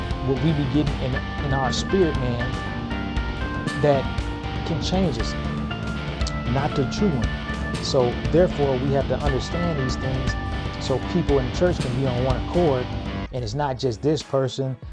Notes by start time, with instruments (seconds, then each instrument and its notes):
Already playing: overdriven electric guitar F3 C4, clean electric guitar C5
0.11 picked electric bass F1, overdriven electric guitar A3 C4 F4, kick, floor tom
0.36 picked electric bass F1, overdriven electric guitar A3 C4 F4 A4, floor tom
0.48 floor tom, mid tom
0.61 picked electric bass A1, overdriven electric guitar A3 C4
0.74 floor tom
0.87 picked electric bass G1, overdriven electric guitar G3 A#3 D4 G4, kick, floor tom
1.12 picked electric bass G1, overdriven electric guitar G3 A#3 D4 G4, floor tom
1.16 clean electric guitar D5
1.37 picked electric bass G1, overdriven electric guitar A#3 D4, clean electric guitar D5, floor tom
1.51 floor tom
1.63 picked electric bass D2, overdriven electric guitar G3 A#3 D4, clean electric guitar D5
1.77 floor tom
1.89 picked electric bass G1, overdriven electric guitar A#3 D4 G4, clean electric guitar C5
2.02 floor tom
2.15 picked electric bass G1, overdriven electric guitar A#3 D4, kick, floor tom
2.39 picked electric bass G1, overdriven electric guitar A#3 D4 G4, clean electric guitar D5, floor tom
2.53 floor tom, mid tom
2.66 picked electric bass G1, overdriven electric guitar A#3 D4
2.90 picked electric bass G2, overdriven electric guitar A#3 D4 G4, clean electric guitar A#4, floor tom
3.16 picked electric bass G1, overdriven electric guitar G3 A#3 D4 G4, clean electric guitar A#4, kick, floor tom
3.41 picked electric bass G1, overdriven electric guitar A#3 D4, clean electric guitar C5, floor tom
3.54 floor tom
3.67 picked electric bass D2, overdriven electric guitar G3 A#3 D4, clean electric guitar D5, snare
3.93 picked electric bass G1, overdriven electric guitar A#3 D4 G4, clean electric guitar A#4, mid tom
4.05 floor tom
4.18 picked electric bass G1, overdriven electric guitar A#3 D4, kick, floor tom
4.43 picked electric bass G1, overdriven electric guitar A#3 D4 G4, floor tom
4.56 floor tom, mid tom
4.69 picked electric bass G1, overdriven electric guitar A#3 D4
4.81 floor tom
4.94 picked electric bass C#2, overdriven electric guitar A#3 D4 G4, floor tom
5.19 picked electric bass D2, overdriven electric guitar D3 F3 A3 D4, clean electric guitar D5, kick, floor tom
5.44 picked electric bass D2, overdriven electric guitar F3 A3, floor tom
5.57 floor tom
5.70 picked electric bass A1, overdriven electric guitar F3 A3, clean electric guitar F5
5.83 floor tom
5.95 picked electric bass D2, overdriven electric guitar F3 A3 D4
6.08 floor tom
6.20 picked electric bass D2, overdriven electric guitar F3 A3 D4, clean electric guitar E5, kick, floor tom
6.46 picked electric bass D2, overdriven electric guitar F3 A3 D4 A4, floor tom
6.59 floor tom, mid tom
6.72 picked electric bass D2, overdriven electric guitar F3 A3, clean electric guitar F5
6.97 picked electric bass D3, overdriven electric guitar F3 A3 A4, floor tom
7.22 picked electric bass D2, overdriven electric guitar D3 F3 A3 D4, clean electric guitar D5, kick, floor tom
7.48 picked electric bass D2, overdriven electric guitar F3 A3, clean electric guitar D5, floor tom
7.61 floor tom
7.73 picked electric bass A1, overdriven electric guitar F3 A3, snare
7.99 picked electric bass D2, overdriven electric guitar F3 A3 D4, mid tom
8.12 floor tom
8.25 picked electric bass D2, overdriven electric guitar F3 A3 D4, kick, floor tom
8.49 picked electric bass D2, overdriven electric guitar F3 A3 D4 A4, floor tom
8.63 floor tom, mid tom
8.76 picked electric bass D2, overdriven electric guitar F3 A3
8.88 floor tom
9.01 picked electric bass F#1, overdriven electric guitar F3 A3 A4, floor tom
9.25 picked electric bass G1, overdriven electric guitar G3 B3 D4 G4, clean electric guitar D5, kick, floor tom
9.51 picked electric bass G1, overdriven electric guitar B3 D4, clean electric guitar E5, floor tom
9.63 floor tom
9.76 picked electric bass D2, overdriven electric guitar A3 B3 D4, clean electric guitar D5
9.89 floor tom
10.00 picked electric bass G1, overdriven electric guitar B3 D4 G4
10.14 floor tom
10.27 picked electric bass G1, overdriven electric guitar B3 D4 G4, clean electric guitar D5, kick, floor tom
10.51 picked electric bass G1, overdriven electric guitar B3 D4 G4 B4, floor tom
10.66 floor tom, mid tom
10.77 picked electric bass G1, overdriven electric guitar B3 D4
11.02 picked electric bass G2, overdriven electric guitar B3 D4 B4, floor tom
11.28 picked electric bass G1, overdriven electric guitar G3 B3 D4 G4, kick, floor tom
11.52 picked electric bass G1, overdriven electric guitar B3 D4, floor tom
11.67 floor tom
11.79 picked electric bass D2, overdriven electric guitar A3 B3 D4, snare
12.04 picked electric bass G1, overdriven electric guitar B3 D4 G4, mid tom
12.18 floor tom
12.30 picked electric bass G1, overdriven electric guitar B3 D4 G4, kick, floor tom
12.55 picked electric bass G1, overdriven electric guitar B3 D4 G4 B4, floor tom
12.67 floor tom, mid tom
12.81 picked electric bass G1, overdriven electric guitar B3 D4
12.93 floor tom
13.06 picked electric bass G2, overdriven electric guitar B3 D4 B4, floor tom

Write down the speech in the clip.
will we be getting in, in our spirit, man, that can change us? Not the true one. So, therefore, we have to understand these things so people in the church can be on one accord. And it's not just this person